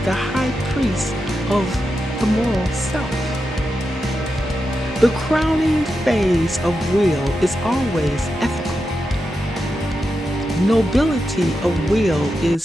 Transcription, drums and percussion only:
0.13 ride
0.36 snare, ride, tambourine
0.60 ride
0.71 kick
0.83 kick, ride
1.06 ride
1.29 snare, ride, tambourine
1.51 ride
1.74 kick, ride
1.98 ride
2.19 snare, ride, tambourine
2.44 ride
2.55 kick
2.66 kick, ride
2.90 ride
3.12 snare, ride, tambourine
3.35 ride
3.58 kick, ride
3.81 ride
4.03 snare, ride, tambourine
4.26 ride
4.38 kick
4.50 kick, ride
4.73 ride
4.96 snare, ride, tambourine
5.19 ride
5.42 kick, open hi-hat
5.65 open hi-hat, tambourine
5.88 snare, open hi-hat, tambourine
6.11 open hi-hat, tambourine
6.23 kick
6.34 kick, open hi-hat, tambourine
6.57 open hi-hat, tambourine
6.81 snare, open hi-hat, tambourine
7.04 open hi-hat, tambourine
7.27 kick, open hi-hat
7.50 open hi-hat
7.72 snare, open hi-hat, tambourine
7.95 open hi-hat, tambourine
8.07 kick
8.19 kick, open hi-hat, tambourine
8.42 open hi-hat, tambourine
8.65 snare, open hi-hat, tambourine
8.88 open hi-hat, tambourine
9.11 kick, open hi-hat
9.33 open hi-hat, tambourine
9.56 snare, open hi-hat, tambourine
9.80 open hi-hat, tambourine
9.92 kick
10.02 kick, open hi-hat, tambourine
10.25 open hi-hat, tambourine
10.49 snare, open hi-hat, tambourine
10.71 open hi-hat, tambourine
10.95 kick, open hi-hat
11.18 open hi-hat, tambourine
11.41 snare, open hi-hat, tambourine
11.63 open hi-hat, tambourine
11.76 kick
11.87 kick, snare, tambourine
12.12 snare, tambourine
12.23 snare
12.35 snare, tambourine

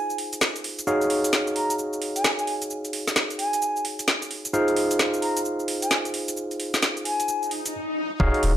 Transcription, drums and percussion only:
0.10 cabasa
0.18 open hi-hat
0.33 closed hi-hat, cabasa
0.41 snare, cabasa
0.56 closed hi-hat, cabasa
0.64 open hi-hat
0.79 closed hi-hat, cabasa
0.87 cabasa
1.01 closed hi-hat, cabasa
1.10 open hi-hat
1.24 closed hi-hat, cabasa
1.33 snare, cabasa
1.47 closed hi-hat, cabasa
1.56 open hi-hat
1.70 closed hi-hat, cabasa
1.79 cabasa
1.93 cabasa
2.02 open hi-hat
2.16 closed hi-hat, cabasa
2.24 snare, cabasa
2.39 closed hi-hat, cabasa
2.47 open hi-hat
2.62 closed hi-hat, cabasa
2.70 cabasa
2.85 closed hi-hat, cabasa
2.93 open hi-hat
3.08 snare, closed hi-hat, cabasa
3.16 snare, cabasa
3.30 closed hi-hat, cabasa
3.39 open hi-hat
3.53 closed hi-hat, cabasa
3.62 cabasa
3.76 cabasa
3.85 open hi-hat
3.99 closed hi-hat, cabasa
4.08 snare, cabasa
4.22 closed hi-hat, cabasa
4.31 open hi-hat
4.45 closed hi-hat, cabasa
4.54 cabasa
4.68 closed hi-hat, cabasa
4.76 open hi-hat
4.91 closed hi-hat, cabasa
4.99 snare, cabasa
5.14 closed hi-hat, cabasa
5.22 open hi-hat
5.37 closed hi-hat, cabasa
5.45 cabasa
5.60 cabasa
5.68 open hi-hat
5.82 closed hi-hat, cabasa
5.91 snare, cabasa
6.05 closed hi-hat, cabasa
6.14 open hi-hat
6.28 closed hi-hat, cabasa
6.37 cabasa
6.51 closed hi-hat, cabasa
6.60 open hi-hat
6.74 snare, closed hi-hat, cabasa
6.83 snare, cabasa
6.97 closed hi-hat, cabasa
7.05 open hi-hat
7.20 closed hi-hat, cabasa
7.28 cabasa
7.43 cabasa
7.51 open hi-hat
7.66 closed hi-hat, cabasa
8.20 kick
8.34 closed hi-hat
8.43 open hi-hat

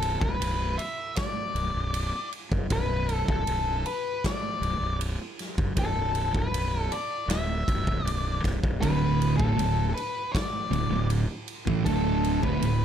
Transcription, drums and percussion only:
0.02 ride
0.21 kick
0.42 ride
0.79 ride
1.16 kick, snare, ride
1.56 ride
1.94 ride
2.32 ride
2.52 kick
2.70 kick, ride
3.09 ride
3.28 kick
3.47 ride
3.86 ride
4.24 kick, snare, ride
4.63 ride
5.01 ride
5.39 snare, ride
5.58 kick
5.77 kick, ride
6.15 ride
6.34 kick
6.54 ride
6.92 ride
7.30 snare, ride
7.68 kick, ride
7.87 kick
8.07 ride
8.44 kick, snare, ride
8.64 kick
8.83 kick, ride
9.22 ride
9.40 kick
9.59 ride
9.97 ride
10.35 kick, snare, ride
10.73 ride
11.10 ride
11.48 ride
11.67 kick
11.86 kick, ride
12.24 ride
12.43 kick
12.62 ride

